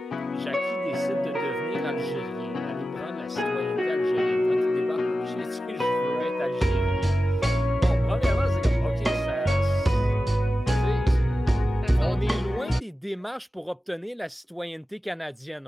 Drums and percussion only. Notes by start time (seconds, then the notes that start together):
6.61 kick, closed hi-hat
7.02 closed hi-hat
7.43 closed hi-hat
7.82 kick, cross-stick, closed hi-hat
8.23 kick, closed hi-hat
8.63 kick, closed hi-hat
9.05 cross-stick, closed hi-hat
9.47 closed hi-hat
9.86 kick, closed hi-hat
10.27 closed hi-hat
10.67 closed hi-hat
11.07 kick, closed hi-hat
11.47 kick, closed hi-hat
11.88 kick, closed hi-hat
12.29 cross-stick, closed hi-hat
12.71 closed hi-hat